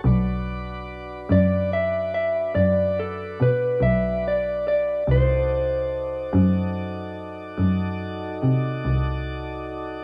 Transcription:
<<
  \new Staff \with { instrumentName = "Clean electric guitar" } { \time 12/8 \key b \dorian \tempo 4. = 48 r4. d''8 e''8 e''8 d''8 a'8 b'8 e''8 d''8 d''8 | c''1 r2 | }
  \new Staff \with { instrumentName = "Tonewheel organ" } { \time 12/8 \key b \dorian <d' fis' b' d''>1. | <ees' ges' a' d''>1. | }
  \new Staff \with { instrumentName = "Double bass" } { \clef bass \time 12/8 \key b \dorian b,,4. fis,4. fis,4 b,8 b,,4. | c,4. ges,4. ges,4 c8 c,4. | }
>>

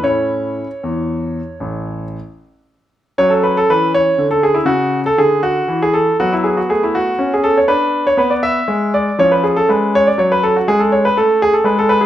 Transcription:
<<
  \new Staff \with { instrumentName = "Grand piano" } { \time 12/8 \key a \major \tempo 4. = 80 << { cis''1~ cis''8 r4. | \key fis \minor cis''16 a'16 b'16 a'16 b'8 cis''8. a'16 gis'16 e'16 fis'8. a'16 gis'8 fis'8. gis'16 a'8 | fis'16 e'16 gis'16 fis'16 gis'16 e'16 fis'8. gis'16 a'16 cis''16 b'8. cis''16 b'16 d''16 e''4 d''8 | cis''16 b'16 gis'16 a'16 b'8 cis''16 d''16 cis''16 b'16 a'16 fis'16 gis'16 a'16 cis''16 b'16 a'8 gis'16 a'16 b'16 a'16 b'16 gis'16 | } \\ { r1. | cis'1. | b1. | cis'1. | } >> }
  \new Staff \with { instrumentName = "Grand piano" } { \clef bass \time 12/8 \key a \major <a, cis' e'>4. e,4. a,,4. r4. | \key fis \minor fis4 e4 d4 cis4 d4 e4 | fis4 a4 cis'4 d'4 b4 gis4 | eis4 gis4 fis4 gis4 a4 gis4 | }
>>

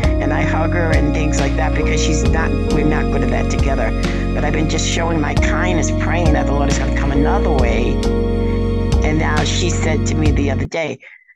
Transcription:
<<
  \new Staff \with { instrumentName = "String section" } { \time 6/8 \key dis \minor \tempo 4. = 45 << { <cis'' dis'''>2.~ | <cis'' dis'''>2. | <ais' cis'''>2.~ | <ais' cis'''>2. | } \\ { <dis'' eis''>2.~ | <dis'' eis''>2.~ | <dis'' eis''>2.~ | <dis'' eis''>2. | } >> }
  \new Staff \with { instrumentName = "Tine electric piano" } { \time 6/8 \key dis \minor <dis' dis''>4 <cis' cis''>4 <ais ais'>8 <gis gis'>8 | <ais ais'>2 r4 | <dis' dis''>4 <cis' cis''>4 <ais ais'>8 <gis gis'>8 | ais'2 r4 | }
  \new Staff \with { instrumentName = "Tine electric piano" } { \time 6/8 \key dis \minor <fis cis' eis'>2. | <fis cis' eis'>4. <fis cis' eis'>8 r4 | <gis ais eis'>4. r4. | <gis ais eis'>2 <gis ais eis'>8 r8 | }
  \new Staff \with { instrumentName = "Fingered electric bass" } { \clef bass \time 6/8 \key dis \minor fis,,4 ais,,4 ais,,8 eis,,8 | fis,,4 fis,,2 | fis,,4 ais,,4 ais,,8 eis,,8 | fis,,4 fis,,2 | }
  \new DrumStaff \with { instrumentName = "Drums" } \drummode { \time 6/8 <hh bd>4 <hh bd>8 <hh sn>4 <hh bd>8 | hh4 <hh bd>8 <hh sn>4 hh8 | <hh bd>4 <hh bd>8 <hh sn>4 <hh bd>8 | hh4 <hh bd>8 <hh sn>4 <hh bd>8 | }
>>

